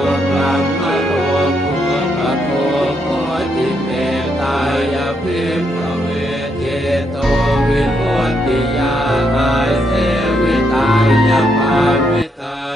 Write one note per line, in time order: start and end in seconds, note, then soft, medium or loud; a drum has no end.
0.02 1.67 F#2 medium
0.02 1.68 F#2 medium
0.02 1.13 A#3 medium
0.02 0.87 C#4 medium
0.02 1.13 A#4 medium
0.02 0.92 C#5 medium
0.02 1.13 F#5 medium
0.02 0.30 A#5 medium
0.02 1.13 C#6 medium
0.31 0.77 F#3 medium
0.31 0.59 A#5 medium
0.59 1.05 C#4 medium
0.59 0.89 G#5 medium
0.89 1.17 G#4 medium
0.89 1.33 A#4 medium
0.89 1.17 F#5 medium
0.89 1.19 G#5 medium
1.16 1.70 A#3 medium
1.16 1.72 F#4 medium
1.16 1.61 F#4 medium
1.16 1.72 F#4 medium
1.16 1.71 A#4 medium
1.16 1.70 F#5 medium
1.16 1.72 F#5 medium
1.16 1.71 A#5 medium
1.16 1.70 C#6 medium
1.44 1.71 C#4 medium
1.71 3.35 D#2 medium
1.71 3.34 D#2 medium
1.71 2.25 A#3 medium
1.71 2.24 F4 medium
1.71 2.25 F4 medium
1.71 2.25 C5 medium
1.71 2.29 F5 medium
1.71 2.25 F#5 medium
1.71 2.25 C6 medium
1.71 1.98 C6 medium
1.98 2.42 F#3 medium
1.98 2.26 A#5 medium
2.26 3.36 A#3 medium
2.26 2.70 C4 medium
2.26 3.09 D#4 medium
2.26 3.10 D#4 medium
2.26 3.36 C5 medium
2.26 3.10 D#5 medium
2.26 3.36 F#5 medium
2.26 2.53 G#5 medium
2.26 3.36 C6 medium
2.53 2.98 A#4 medium
2.53 2.81 F#5 medium
2.81 3.26 F#4 medium
2.81 3.38 A#5 medium
3.09 3.37 C4 medium
3.38 5.17 E2 soft
3.38 5.18 E2 medium
3.38 3.91 E3 medium
3.38 3.92 E3 medium
3.38 3.91 A#3 medium
3.38 3.63 E4 medium
3.38 3.91 C5 medium
3.38 3.91 G5 medium
3.38 4.54 A5 medium
3.38 3.91 C6 medium
3.62 3.71 F4 medium
3.67 4.13 G3 medium
3.67 3.80 E4 medium
3.79 3.87 D4 medium
3.86 3.97 E4 medium
3.95 4.55 A#3 soft
3.95 4.44 C4 soft
3.95 4.25 E4 medium
3.95 4.55 C5 soft
3.95 4.27 E5 medium
3.95 4.55 G5 medium
3.95 4.55 C6 soft
4.25 4.56 D4 medium
4.25 4.57 D4 medium
4.25 4.75 A#4 soft
4.25 4.57 D5 medium
4.55 5.20 A#3 medium
4.55 4.88 C4 medium
4.55 5.08 G4 soft
4.55 4.89 C5 medium
4.55 5.20 C5 soft
4.55 5.21 G5 medium
4.55 5.20 G5 soft
4.55 5.20 C6 medium
4.87 5.21 A#3 medium
4.87 5.21 C4 soft
4.87 5.21 A#4 medium
5.21 7.01 F2 medium
5.21 7.19 F2 soft
5.21 5.28 F2 soft
5.21 6.85 A3 medium
5.21 6.88 A3 medium
5.21 7.01 C4 medium
5.21 6.85 A4 medium
5.21 6.97 C5 medium
5.21 7.00 F5 soft
5.21 6.85 F5 medium
5.21 6.97 C6 soft
5.37 5.44 F2 soft
5.45 5.51 F2 soft
5.54 6.07 F3 soft
5.61 5.68 F2 soft
5.69 5.76 F2 soft
5.85 5.91 F2 soft
5.85 6.40 C4 soft
6.01 6.07 F2 soft
6.16 6.24 F2 soft
6.21 6.75 C5 soft
6.25 6.32 F2 medium
6.41 6.48 F2 soft
6.49 6.57 F2 medium
6.54 7.09 F4 soft
6.58 6.65 F2 medium
6.66 6.73 F2 medium
6.75 6.82 F2 medium
6.83 6.91 F2 medium
6.88 6.99 F2 medium
6.88 7.22 C4 soft
7.00 7.07 F2 medium
7.08 7.16 F2 medium
7.22 7.79 A#1 medium
7.22 8.12 A#2 medium
7.22 9.01 A#2 medium
7.22 7.79 A#2 medium
7.22 7.45 C#4 medium
7.22 7.46 A#4 medium
7.22 7.88 C#5 medium
7.22 7.52 A#5 medium
7.22 7.53 A#5 medium
7.22 7.57 A#5 loud
7.22 concert bass drum medium
7.22 crash medium
7.54 8.04 C#4 medium
7.54 8.15 C#4 medium
7.54 8.15 F4 medium
7.54 8.15 A#4 medium
7.54 7.85 G#5 medium
7.54 7.88 G#5 loud
7.54 7.87 G#5 medium
7.86 8.39 A#1 medium
7.86 8.39 A#2 medium
7.86 8.34 A#3 medium
7.86 8.48 A#4 medium
7.86 8.45 F#5 medium
7.86 8.48 F#5 loud
7.86 8.46 F#5 medium
8.16 8.64 F3 medium
8.16 8.74 C#4 medium
8.16 8.75 F4 medium
8.16 8.74 A#4 medium
8.46 8.99 A#1 medium
8.46 8.99 A#2 medium
8.46 8.94 A#3 medium
8.46 9.66 C5 medium
8.46 9.04 F5 medium
8.46 9.06 F5 medium
8.76 9.05 C#4 medium
8.76 9.06 C#4 medium
8.76 9.05 F4 medium
8.76 9.05 A#4 medium
9.05 9.57 A#1 medium
9.05 9.57 A#2 medium
9.05 10.77 A#2 medium
9.05 9.34 C4 medium
9.05 9.26 C4 medium
9.05 9.34 G4 medium
9.05 9.26 G4 medium
9.05 9.34 C5 medium
9.05 9.64 E5 medium
9.05 9.63 E5 medium
9.05 9.67 E5 loud
9.35 9.92 C4 medium
9.35 9.82 C4 medium
9.35 9.93 G4 medium
9.35 9.92 C5 soft
9.64 10.16 A#1 medium
9.64 10.16 A#2 medium
9.64 10.11 E3 medium
9.64 10.23 A#4 medium
9.64 10.23 D5 medium
9.64 10.22 D5 medium
9.64 10.23 D5 loud
9.93 10.40 G3 medium
9.93 10.50 C4 medium
9.93 10.50 G4 medium
9.93 10.50 C5 medium
10.22 10.73 A#1 medium
10.22 10.73 A#2 medium
10.22 10.69 E3 medium
10.22 10.54 A4 medium
10.22 10.80 C5 medium
10.22 10.82 C5 loud
10.22 10.81 C5 medium
10.51 10.80 C4 medium
10.51 10.80 G4 medium
10.51 10.82 G4 medium
10.51 10.80 C5 medium
10.80 11.31 A1 medium
10.80 11.32 A2 medium
10.80 12.22 A2 medium
10.80 11.35 C4 medium
10.80 11.34 F4 medium
10.80 12.22 F4 medium
10.80 11.08 C6 loud
10.80 11.09 C6 loud
10.80 11.10 C6 loud
11.09 11.67 C4 medium
11.09 11.57 C4 medium
11.09 11.67 F4 medium
11.09 11.67 C5 medium
11.09 11.39 A#5 loud
11.09 11.39 A#5 medium
11.38 11.92 A1 medium
11.38 11.92 A2 medium
11.38 11.87 A3 medium
11.38 12.22 C4 medium
11.38 12.22 F4 medium
11.38 11.70 A5 loud
11.38 11.69 A5 medium
11.38 11.69 A5 loud
11.68 12.19 F3 medium
11.68 12.22 C4 medium
11.68 12.22 F4 medium
11.68 12.22 C5 medium
11.68 12.02 F5 medium
11.68 11.99 F5 medium
11.68 12.00 F5 medium
11.99 12.22 A1 medium
11.99 12.22 A2 medium
11.99 12.22 A3 medium
11.99 12.22 D#5 medium